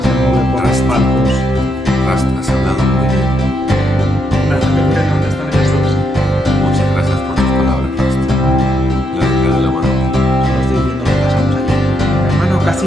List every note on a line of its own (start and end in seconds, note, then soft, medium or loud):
0.03 0.50 C2 loud
0.03 0.34 C3 medium
0.03 0.34 G3 medium
0.03 0.34 C4 medium
0.03 0.34 E4 medium
0.03 0.32 G4 medium
0.33 0.64 C4 medium
0.33 0.65 E4 medium
0.33 0.64 G4 medium
0.64 0.88 C2 medium
0.64 0.94 G3 medium
0.64 0.94 C4 medium
0.64 0.93 E4 medium
0.64 0.93 G4 medium
0.94 1.65 C2 medium
0.94 1.26 C3 medium
0.94 1.24 G3 medium
0.94 1.25 C4 medium
0.94 1.25 E4 medium
0.94 1.25 G4 medium
1.25 1.56 G3 medium
1.25 1.56 C4 medium
1.25 1.56 E4 medium
1.25 1.54 G4 medium
1.55 1.85 C4 soft
1.55 1.85 E4 medium
1.55 1.86 G4 medium
1.85 2.34 C2 loud
1.85 2.17 C3 medium
1.85 2.17 G3 medium
1.85 2.17 C4 medium
1.85 2.17 E4 medium
1.85 2.15 G4 medium
2.16 2.47 C4 soft
2.16 2.48 E4 medium
2.16 2.47 G4 medium
2.47 2.71 C2 loud
2.47 2.78 G3 medium
2.47 2.78 C4 medium
2.47 2.77 E4 medium
2.47 2.77 G4 medium
2.78 3.48 C2 medium
2.78 3.10 C3 medium
2.78 3.08 G3 medium
2.78 3.09 C4 medium
2.78 3.09 E4 medium
2.78 3.09 G4 medium
3.09 3.39 G3 medium
3.09 3.40 C4 medium
3.09 3.40 E4 medium
3.09 3.38 G4 medium
3.39 3.68 C4 soft
3.39 3.70 E4 medium
3.39 3.69 G4 medium
3.68 4.17 G1 loud
3.68 4.00 G2 medium
3.68 4.00 D3 medium
3.68 4.00 F3 medium
3.68 4.00 C4 medium
3.68 4.00 D4 medium
3.68 3.98 G4 loud
3.99 4.30 F3 soft
3.99 4.30 C4 medium
3.99 4.31 D4 medium
3.99 4.30 G4 medium
4.31 4.55 G1 medium
4.31 4.62 F3 medium
4.31 4.61 C4 medium
4.31 4.61 D4 medium
4.31 4.60 G4 medium
4.61 5.32 G1 loud
4.61 4.94 G2 medium
4.61 4.93 D3 medium
4.61 4.90 F3 medium
4.61 4.92 C4 medium
4.61 4.93 D4 medium
4.61 4.92 G4 medium
4.91 5.22 F3 medium
4.91 5.23 C4 medium
4.91 5.22 D4 medium
4.91 5.21 G4 medium
5.22 5.51 F3 soft
5.22 5.52 C4 medium
5.22 5.52 D4 medium
5.22 5.53 G4 medium
5.52 6.00 G1 loud
5.52 5.83 G2 medium
5.52 5.83 D3 medium
5.52 5.84 F3 medium
5.52 5.84 C4 medium
5.52 5.84 D4 medium
5.52 5.82 G4 medium
5.83 6.13 F3 soft
5.83 6.14 C4 medium
5.83 6.15 D4 medium
5.83 6.14 G4 medium
6.14 6.39 G1 medium
6.14 6.45 F3 medium
6.14 6.45 C4 medium
6.14 6.44 D4 medium
6.14 6.44 G4 medium
6.45 7.15 G1 medium
6.45 6.77 G2 medium
6.45 6.77 D3 medium
6.45 6.75 F3 medium
6.45 6.76 C4 medium
6.45 6.76 D4 medium
6.45 6.76 G4 medium
6.76 7.07 F3 medium
6.76 7.07 C4 medium
6.76 7.06 D4 medium
6.76 7.06 G4 medium
7.07 7.36 F3 soft
7.07 7.36 C4 medium
7.07 7.37 D4 medium
7.07 7.37 G4 medium
7.36 7.84 C2 loud
7.36 7.67 C3 medium
7.36 7.68 G3 medium
7.36 7.68 C4 medium
7.36 7.68 E4 medium
7.36 7.66 G4 medium
7.67 7.97 C4 soft
7.67 7.98 E4 medium
7.67 7.98 G4 medium
7.97 8.22 C2 medium
7.97 8.29 G3 medium
7.97 8.28 C4 medium
7.97 8.28 E4 medium
7.97 8.27 G4 medium
8.28 8.99 C2 medium
8.28 8.61 C3 medium
8.28 8.57 G3 medium
8.28 8.58 C4 medium
8.28 8.60 E4 medium
8.28 8.60 G4 medium
8.58 8.90 G3 medium
8.58 8.91 C4 medium
8.58 8.90 E4 medium
8.58 8.89 G4 medium
8.90 9.20 C4 soft
8.90 9.21 E4 medium
8.90 9.21 G4 medium
9.20 9.68 C2 loud
9.20 9.52 C3 medium
9.20 9.52 G3 medium
9.20 9.52 C4 medium
9.20 9.52 E4 medium
9.20 9.50 G4 medium
9.51 9.82 C4 soft
9.51 9.83 E4 medium
9.51 9.83 G4 medium
9.82 10.07 C2 loud
9.82 10.14 G3 medium
9.82 10.14 C4 medium
9.82 10.13 E4 medium
9.82 10.12 G4 medium
10.13 10.84 C2 medium
10.13 10.46 C3 medium
10.13 10.42 G3 medium
10.13 10.44 C4 medium
10.13 10.44 E4 medium
10.13 10.45 G4 medium
10.43 10.75 G3 medium
10.43 10.76 C4 medium
10.43 10.75 E4 medium
10.43 10.73 G4 medium
10.74 11.05 C4 medium
10.74 11.06 E4 medium
10.74 11.06 G4 medium
11.05 11.53 G1 medium
11.05 11.37 G2 medium
11.05 11.37 D3 medium
11.05 11.37 F3 medium
11.05 11.37 C4 medium
11.05 11.36 D4 medium
11.05 11.35 G4 loud
11.37 11.67 F3 soft
11.37 11.68 C4 medium
11.37 11.68 D4 medium
11.37 11.68 G4 medium
11.68 11.92 G1 loud
11.68 11.99 F3 medium
11.68 11.98 C4 medium
11.68 11.98 D4 medium
11.68 11.98 G4 medium
11.99 12.70 G1 medium
11.99 12.31 G2 medium
11.99 12.31 D3 medium
11.99 12.28 F3 medium
11.99 12.29 C4 medium
11.99 12.30 D4 medium
11.99 12.30 G4 medium
12.29 12.61 F3 medium
12.29 12.61 C4 medium
12.29 12.60 D4 medium
12.29 12.59 G4 medium
12.60 12.86 F3 soft
12.60 12.86 C4 medium
12.60 12.86 D4 medium
12.60 12.86 G4 medium